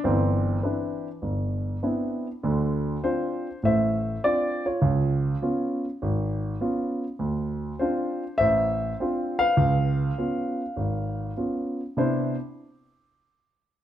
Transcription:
0.04 G1 E3 C4
0.63 C4 D4 E4 B4
1.22 G1
1.83 B3 C4 D4 E4
2.43 D2 D3
3.04 C4 D4 F4 C5
3.63 A1 A2 C5 E5
4.24 C4 D4 F4 D5
4.66 F4 C#5
4.82 C#2
5.42 B3 C#4 F4
6.02 G#1
6.61 B3 C#4 F4
7.19 D2
7.79 C4 D4 F4 C5
8.38 A1 C5 E5
9.00 C4 D4 F4
9.39 B4 F5
9.57 C#2
10.18 B3 C#4 F4
10.76 G#1
11.37 B3 C#4 F4
11.97 C3 B3 D4 E4 C5

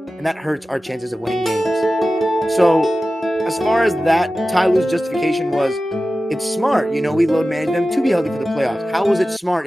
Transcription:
0.07 D2 F#3
0.86 F#4
1.25 D2 F#4
1.46 A4
1.65 E4
1.83 A4
2.01 F#4
2.21 A4
2.41 D2 E4
2.61 A4
2.83 F#4
3.02 A4
3.22 E4
3.40 A4
3.57 E2 F#4
3.97 F#2
4.35 G2 A3
4.73 A2 C4
5.14 F4
5.52 G4
5.91 A2 A3
6.33 A3
6.71 A3
6.96 F4
7.09 A2
7.28 C4
7.67 F4
7.89 A3
8.06 C4
8.25 A2 A3
8.45 A3
8.65 E3
9.05 A3

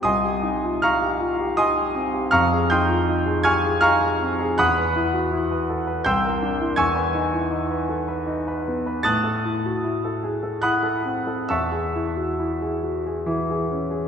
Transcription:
0.03 C2 D#5 G#5 C6 D#6
0.24 G4
0.43 D#4
0.63 F4
0.82 D#4 F5 A#5 C#6 F6
1.01 G4
1.21 F4
1.40 G4
1.57 D#4 D#5 G#5 C6 D#6
1.78 G4
1.95 C4
2.14 G4
2.31 F2 F5 A#5 C#6 F6
2.52 G#4
2.70 D#4 G5 C6 D#6 G6
2.89 F4
3.08 D#4
3.25 G#4
3.43 G4 G#5 C#6 F6 G#6
3.64 G#4
3.81 D#4 F5 A#5 C#6 F6
4.01 G#4
4.21 C4
4.40 G#4
4.58 E2 F#5 B5 D#6 F#6
4.78 B4
4.96 E4
5.13 F#4
5.32 E4
5.51 B4
5.69 A4
5.87 B4
6.04 C2 G5 C6 E6 G6
6.25 A#4
6.42 D4
6.61 E4
6.76 E2 G#5 C#6 E6 G#6
6.95 B4
7.14 D#4
7.33 E4
7.51 D#4
7.71 B4
7.89 A4
8.08 B4
8.27 D#4
8.48 B4
8.68 B3
8.86 B4
9.03 A2 A5 D#6 F#6 A6
9.24 A4
9.45 E4
9.65 F#4
9.84 E4
10.04 A4
10.23 G#4
10.43 A4
10.62 E4 F#5 B5 D#6 F#6
10.83 A4
11.05 C4
11.27 A4
11.49 E2 E5 A5 C#6 E6
11.72 G#4
11.95 E4
12.16 F#4
12.39 E4
12.62 G#4
12.83 F#4
13.06 G#4
13.26 E3 E4
13.50 G#4
13.71 C#4
13.91 G#4

